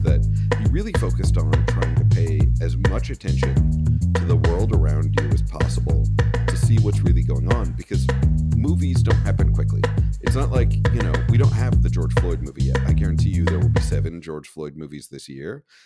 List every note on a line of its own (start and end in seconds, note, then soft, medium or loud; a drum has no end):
0.07 0.77 G#1 loud
0.07 kick loud
0.07 shaker medium
0.23 shaker medium
0.36 shaker medium
0.52 finger snap medium
0.52 cross-stick loud
0.52 shaker loud
0.65 kick loud
0.65 shaker medium
0.81 shaker medium
0.95 1.20 A#1 medium
0.95 finger snap medium
0.95 kick medium
0.95 cross-stick loud
0.95 open hi-hat medium
0.95 shaker medium
1.10 shaker loud
1.24 1.63 G#1 loud
1.24 kick loud
1.24 shaker medium
1.39 shaker medium
1.53 finger snap medium
1.53 kick loud
1.53 cross-stick loud
1.53 mid tom medium
1.53 shaker medium
1.68 1.94 A#1 medium
1.68 finger snap medium
1.68 cross-stick loud
1.68 shaker medium
1.82 finger snap medium
1.82 cross-stick loud
1.82 shaker medium
1.97 2.23 G#1 medium
1.97 mid tom loud
1.97 shaker medium
2.11 mid tom medium
2.11 open hi-hat medium
2.11 shaker medium
2.26 2.40 G#1 medium
2.26 shaker loud
2.40 3.10 A#1 loud
2.40 kick loud
2.40 shaker medium
2.56 shaker medium
2.69 shaker soft
2.85 finger snap loud
2.85 kick loud
2.85 cross-stick loud
2.85 shaker loud
2.98 shaker medium
3.14 shaker medium
3.28 3.53 C2 medium
3.28 open hi-hat medium
3.28 shaker medium
3.42 finger snap medium
3.42 cross-stick loud
3.42 shaker loud
3.57 3.96 D#2 loud
3.57 kick loud
3.57 shaker medium
3.72 shaker medium
3.86 mid tom medium
3.86 shaker medium
4.01 4.30 F2 medium
4.01 shaker medium
4.15 finger snap medium
4.15 cross-stick loud
4.15 shaker medium
4.30 4.56 D#2 medium
4.30 mid tom medium
4.30 shaker medium
4.44 finger snap medium
4.44 kick medium
4.44 cross-stick loud
4.44 open hi-hat medium
4.44 shaker medium
4.59 4.72 G1 medium
4.59 shaker loud
4.73 5.43 G#1 loud
4.73 kick loud
4.73 shaker medium
4.89 shaker medium
5.02 shaker soft
5.18 finger snap loud
5.18 cross-stick loud
5.18 shaker loud
5.31 kick loud
5.31 shaker medium
5.47 shaker medium
5.61 5.86 A#1 medium
5.61 finger snap medium
5.61 kick loud
5.61 cross-stick loud
5.61 open hi-hat medium
5.61 shaker medium
5.75 shaker loud
5.89 6.29 G#1 loud
5.89 kick loud
5.89 shaker medium
6.05 shaker medium
6.19 finger snap medium
6.19 kick medium
6.19 cross-stick loud
6.19 mid tom medium
6.19 shaker medium
6.34 6.60 A#1 medium
6.34 finger snap medium
6.34 cross-stick loud
6.34 shaker medium
6.48 finger snap medium
6.48 cross-stick loud
6.48 shaker medium
6.63 6.89 G#1 medium
6.63 mid tom loud
6.63 shaker medium
6.77 mid tom medium
6.77 open hi-hat medium
6.77 shaker medium
6.92 7.06 G#1 loud
6.92 shaker loud
7.06 7.76 A#1 loud
7.06 kick loud
7.06 shaker medium
7.22 shaker medium
7.35 shaker medium
7.51 finger snap loud
7.51 kick loud
7.51 cross-stick loud
7.51 shaker loud
7.64 shaker medium
7.80 shaker medium
7.94 8.19 C2 medium
7.94 open hi-hat medium
7.94 shaker medium
8.09 finger snap medium
8.09 cross-stick loud
8.09 shaker loud
8.23 8.62 D#2 loud
8.23 kick medium
8.23 shaker medium
8.38 shaker medium
8.51 mid tom medium
8.51 shaker medium
8.67 8.96 F2 medium
8.67 shaker medium
8.81 shaker medium
8.96 9.22 D#2 loud
8.96 mid tom loud
8.96 shaker medium
9.10 finger snap medium
9.10 kick medium
9.10 cross-stick loud
9.10 mid tom medium
9.10 open hi-hat medium
9.10 shaker medium
9.25 9.38 G1 medium
9.25 shaker loud
9.39 10.09 G#1 loud
9.39 kick loud
9.39 shaker medium
9.55 shaker medium
9.68 shaker medium
9.84 finger snap loud
9.84 cross-stick loud
9.84 shaker loud
9.97 kick loud
9.97 shaker medium
10.13 shaker medium
10.27 10.52 A#1 medium
10.27 finger snap medium
10.27 kick medium
10.27 cross-stick loud
10.27 open hi-hat medium
10.27 shaker medium
10.42 shaker loud
10.55 10.95 G#1 loud
10.55 kick loud
10.55 shaker medium
10.71 shaker medium
10.85 finger snap medium
10.85 kick loud
10.85 cross-stick loud
10.85 mid tom medium
10.85 shaker medium
11.00 11.26 A#1 medium
11.00 finger snap medium
11.00 cross-stick medium
11.00 shaker medium
11.14 finger snap medium
11.14 cross-stick loud
11.14 shaker medium
11.29 11.55 G#1 medium
11.29 mid tom loud
11.29 shaker medium
11.43 mid tom medium
11.43 open hi-hat medium
11.43 shaker medium
11.58 11.72 G#1 loud
11.58 shaker loud
11.72 12.42 A#1 loud
11.72 kick loud
11.72 shaker medium
11.88 shaker medium
12.01 shaker medium
12.17 finger snap loud
12.17 kick loud
12.17 cross-stick loud
12.17 shaker loud
12.30 shaker medium
12.46 shaker medium
12.60 12.85 C2 medium
12.60 open hi-hat medium
12.60 shaker medium
12.75 finger snap medium
12.75 cross-stick loud
12.75 shaker loud
12.89 13.28 D#2 loud
12.89 kick medium
12.89 shaker medium
13.04 shaker medium
13.18 mid tom medium
13.18 shaker medium
13.33 13.62 F2 medium
13.33 shaker medium
13.47 finger snap medium
13.47 cross-stick loud
13.47 shaker medium
13.62 13.88 D#2 medium
13.62 mid tom loud
13.62 shaker medium
13.76 finger snap medium
13.76 kick medium
13.76 cross-stick loud
13.76 open hi-hat medium
13.76 shaker medium
13.91 14.04 G1 medium
13.91 shaker loud